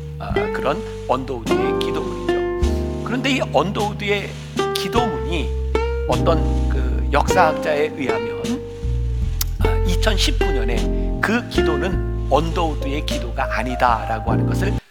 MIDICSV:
0, 0, Header, 1, 5, 480
1, 0, Start_track
1, 0, Tempo, 1165049
1, 124, Time_signature, 4, 2, 24, 8
1, 6091, End_track
2, 0, Start_track
2, 0, Title_t, "Hollow-body jazz guitar"
2, 0, Program_c, 0, 26
2, 0, Note_on_c, 0, 70, 68
2, 118, Note_off_c, 0, 70, 0
2, 149, Note_on_c, 0, 69, 62
2, 620, Note_off_c, 0, 69, 0
2, 622, Note_on_c, 0, 67, 65
2, 865, Note_off_c, 0, 67, 0
2, 865, Note_on_c, 0, 65, 65
2, 939, Note_off_c, 0, 65, 0
2, 942, Note_on_c, 0, 65, 70
2, 1891, Note_on_c, 0, 67, 71
2, 1915, Note_off_c, 0, 65, 0
2, 2049, Note_off_c, 0, 67, 0
2, 2051, Note_on_c, 0, 69, 72
2, 2368, Note_off_c, 0, 69, 0
2, 2369, Note_on_c, 0, 70, 78
2, 2785, Note_off_c, 0, 70, 0
2, 2785, Note_on_c, 0, 69, 78
2, 3008, Note_off_c, 0, 69, 0
2, 3009, Note_on_c, 0, 72, 80
2, 3256, Note_off_c, 0, 72, 0
2, 3256, Note_on_c, 0, 70, 80
2, 3330, Note_off_c, 0, 70, 0
2, 3334, Note_on_c, 0, 70, 81
2, 3750, Note_off_c, 0, 70, 0
2, 3750, Note_on_c, 0, 69, 81
2, 3972, Note_off_c, 0, 69, 0
2, 3974, Note_on_c, 0, 69, 68
2, 4266, Note_off_c, 0, 69, 0
2, 4289, Note_on_c, 0, 67, 75
2, 4769, Note_off_c, 0, 67, 0
2, 4770, Note_on_c, 0, 65, 66
2, 5712, Note_off_c, 0, 65, 0
2, 6091, End_track
3, 0, Start_track
3, 0, Title_t, "Grand piano"
3, 0, Program_c, 1, 0
3, 0, Control_c, 1, 64, 127
3, 0, Note_on_c, 1, 50, 42
3, 0, Note_on_c, 1, 53, 36
3, 0, Note_on_c, 1, 55, 40
3, 0, Note_on_c, 1, 58, 37
3, 0, Note_on_c, 1, 60, 33
3, 0, Note_on_c, 1, 62, 32
3, 0, Note_on_c, 1, 65, 47
3, 0, Note_on_c, 1, 67, 43
3, 124, Note_off_c, 1, 53, 0
3, 125, Note_off_c, 1, 60, 0
3, 126, Note_off_c, 1, 50, 0
3, 126, Note_off_c, 1, 55, 0
3, 127, Note_off_c, 1, 58, 0
3, 128, Note_off_c, 1, 62, 0
3, 129, Note_off_c, 1, 65, 0
3, 130, Note_off_c, 1, 67, 0
3, 130, Control_c, 1, 64, 0
3, 199, Control_c, 1, 64, 127
3, 600, Note_on_c, 1, 53, 49
3, 604, Note_on_c, 1, 55, 43
3, 607, Note_on_c, 1, 59, 43
3, 615, Note_on_c, 1, 62, 46
3, 616, Note_on_c, 1, 65, 56
3, 1077, Note_off_c, 1, 55, 0
3, 1083, Note_on_c, 1, 55, 39
3, 1084, Note_off_c, 1, 59, 0
3, 1089, Note_on_c, 1, 57, 37
3, 1090, Note_on_c, 1, 59, 37
3, 1097, Note_on_c, 1, 63, 42
3, 2035, Note_off_c, 1, 53, 0
3, 2038, Note_off_c, 1, 55, 0
3, 2041, Note_off_c, 1, 57, 0
3, 2041, Note_off_c, 1, 59, 0
3, 2042, Control_c, 1, 64, 0
3, 2043, Note_off_c, 1, 62, 0
3, 2044, Note_off_c, 1, 65, 0
3, 2045, Note_off_c, 1, 63, 0
3, 2106, Control_c, 1, 64, 127
3, 2504, Note_on_c, 1, 51, 47
3, 2514, Note_on_c, 1, 58, 42
3, 2525, Note_on_c, 1, 60, 41
3, 2535, Note_on_c, 1, 62, 43
3, 2547, Note_on_c, 1, 67, 49
3, 2989, Note_off_c, 1, 60, 0
3, 2995, Note_off_c, 1, 62, 0
3, 2995, Note_on_c, 1, 60, 40
3, 3001, Note_off_c, 1, 67, 0
3, 3001, Note_on_c, 1, 62, 33
3, 3007, Note_on_c, 1, 67, 42
3, 3949, Note_off_c, 1, 51, 0
3, 3954, Note_off_c, 1, 58, 0
3, 3955, Note_off_c, 1, 60, 0
3, 3958, Note_off_c, 1, 62, 0
3, 3961, Note_off_c, 1, 67, 0
3, 3961, Control_c, 1, 64, 0
3, 4037, Control_c, 1, 64, 127
3, 4416, Note_on_c, 1, 53, 43
3, 4427, Note_on_c, 1, 57, 38
3, 4440, Note_on_c, 1, 60, 36
3, 4452, Note_on_c, 1, 63, 39
3, 4463, Note_on_c, 1, 67, 42
3, 4752, Note_off_c, 1, 57, 0
3, 4758, Note_on_c, 1, 57, 37
3, 4771, Note_on_c, 1, 65, 38
3, 5157, Note_on_c, 1, 69, 38
3, 5279, Note_on_c, 1, 72, 41
3, 5307, Note_off_c, 1, 69, 0
3, 5400, Note_on_c, 1, 74, 39
3, 5447, Note_off_c, 1, 72, 0
3, 5521, Note_on_c, 1, 75, 42
3, 5624, Note_off_c, 1, 74, 0
3, 5641, Note_on_c, 1, 77, 45
3, 5726, Note_off_c, 1, 75, 0
3, 5769, Note_on_c, 1, 79, 46
3, 5791, Note_off_c, 1, 77, 0
3, 5873, Note_off_c, 1, 53, 0
3, 5883, Note_off_c, 1, 60, 0
3, 5884, Note_off_c, 1, 57, 0
3, 5885, Note_on_c, 1, 53, 51
3, 5889, Note_off_c, 1, 67, 0
3, 5889, Control_c, 1, 64, 0
3, 5889, Note_on_c, 1, 58, 47
3, 5889, Note_on_c, 1, 60, 43
3, 5890, Note_on_c, 1, 62, 45
3, 5891, Note_off_c, 1, 63, 0
3, 5891, Note_off_c, 1, 65, 0
3, 5895, Note_on_c, 1, 67, 52
3, 5934, Note_off_c, 1, 79, 0
3, 5965, Control_c, 1, 64, 127
3, 6091, Note_off_c, 1, 53, 0
3, 6091, Note_off_c, 1, 58, 0
3, 6091, Note_off_c, 1, 60, 0
3, 6091, Note_off_c, 1, 62, 0
3, 6091, Note_off_c, 1, 67, 0
3, 6091, End_track
4, 0, Start_track
4, 0, Title_t, "Upright bass"
4, 0, Program_c, 2, 32
4, 0, Note_on_c, 2, 38, 60
4, 106, Note_off_c, 2, 38, 0
4, 121, Note_on_c, 2, 31, 67
4, 1063, Note_off_c, 2, 31, 0
4, 1077, Note_on_c, 2, 38, 67
4, 2018, Note_off_c, 2, 38, 0
4, 2039, Note_on_c, 2, 36, 69
4, 2501, Note_off_c, 2, 36, 0
4, 2518, Note_on_c, 2, 35, 64
4, 2980, Note_off_c, 2, 35, 0
4, 2998, Note_on_c, 2, 31, 69
4, 3620, Note_off_c, 2, 31, 0
4, 3636, Note_on_c, 2, 34, 52
4, 3785, Note_off_c, 2, 34, 0
4, 3797, Note_on_c, 2, 28, 55
4, 3945, Note_off_c, 2, 28, 0
4, 3953, Note_on_c, 2, 29, 66
4, 4577, Note_off_c, 2, 29, 0
4, 4594, Note_on_c, 2, 33, 50
4, 4743, Note_off_c, 2, 33, 0
4, 4755, Note_on_c, 2, 36, 56
4, 4905, Note_off_c, 2, 36, 0
4, 4912, Note_on_c, 2, 33, 66
4, 5701, Note_off_c, 2, 33, 0
4, 5719, Note_on_c, 2, 33, 53
4, 5871, Note_off_c, 2, 33, 0
4, 5879, Note_on_c, 2, 34, 66
4, 6091, Note_off_c, 2, 34, 0
4, 6091, End_track
5, 0, Start_track
5, 0, Title_t, "Drums"
5, 125, Note_on_c, 9, 25, 29
5, 603, Note_off_c, 9, 25, 0
5, 603, Note_on_c, 9, 25, 32
5, 603, Note_on_c, 9, 38, 36
5, 603, Note_on_c, 9, 44, 42
5, 644, Note_off_c, 9, 38, 0
5, 644, Note_off_c, 9, 44, 0
5, 1081, Note_off_c, 9, 25, 0
5, 1081, Note_on_c, 9, 25, 35
5, 1081, Note_on_c, 9, 38, 25
5, 1122, Note_off_c, 9, 38, 0
5, 1562, Note_off_c, 9, 25, 0
5, 1562, Note_on_c, 9, 25, 35
5, 1562, Note_on_c, 9, 38, 37
5, 1562, Note_on_c, 9, 44, 43
5, 1603, Note_off_c, 9, 38, 0
5, 1603, Note_off_c, 9, 44, 0
5, 1879, Note_on_c, 9, 38, 25
5, 1920, Note_off_c, 9, 38, 0
5, 2040, Note_off_c, 9, 25, 0
5, 2040, Note_on_c, 9, 25, 29
5, 2040, Note_on_c, 9, 38, 26
5, 2081, Note_off_c, 9, 38, 0
5, 2520, Note_off_c, 9, 25, 0
5, 2520, Note_on_c, 9, 25, 28
5, 2520, Note_on_c, 9, 38, 38
5, 2520, Note_on_c, 9, 44, 48
5, 2561, Note_off_c, 9, 38, 0
5, 2561, Note_off_c, 9, 44, 0
5, 2999, Note_off_c, 9, 25, 0
5, 2999, Note_on_c, 9, 25, 36
5, 2999, Note_on_c, 9, 38, 26
5, 3041, Note_off_c, 9, 38, 0
5, 3477, Note_off_c, 9, 25, 0
5, 3477, Note_on_c, 9, 25, 36
5, 3477, Note_on_c, 9, 38, 38
5, 3477, Note_on_c, 9, 44, 49
5, 3519, Note_off_c, 9, 38, 0
5, 3519, Note_off_c, 9, 44, 0
5, 3955, Note_off_c, 9, 25, 0
5, 3955, Note_on_c, 9, 25, 26
5, 4435, Note_off_c, 9, 25, 0
5, 4435, Note_on_c, 9, 25, 31
5, 4435, Note_on_c, 9, 38, 36
5, 4435, Note_on_c, 9, 44, 40
5, 4476, Note_off_c, 9, 38, 0
5, 4476, Note_off_c, 9, 44, 0
5, 4758, Note_on_c, 9, 38, 24
5, 4799, Note_off_c, 9, 38, 0
5, 4917, Note_off_c, 9, 25, 0
5, 4917, Note_on_c, 9, 25, 30
5, 5400, Note_off_c, 9, 25, 0
5, 5400, Note_on_c, 9, 25, 28
5, 5400, Note_on_c, 9, 38, 36
5, 5400, Note_on_c, 9, 44, 39
5, 5441, Note_off_c, 9, 38, 0
5, 5441, Note_off_c, 9, 44, 0
5, 5883, Note_off_c, 9, 25, 0
5, 5883, Note_on_c, 9, 25, 38
5, 6091, Note_off_c, 9, 25, 0
5, 6091, End_track
0, 0, End_of_file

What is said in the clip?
아, 그런 언더우드의 기도문이죠. 그런데 이 언더우드의 기도문이 어떤 그 역사학자에 의하면 2019년에 아, 그 기도는 언더우드의 기도가 아니다라고 하는 것을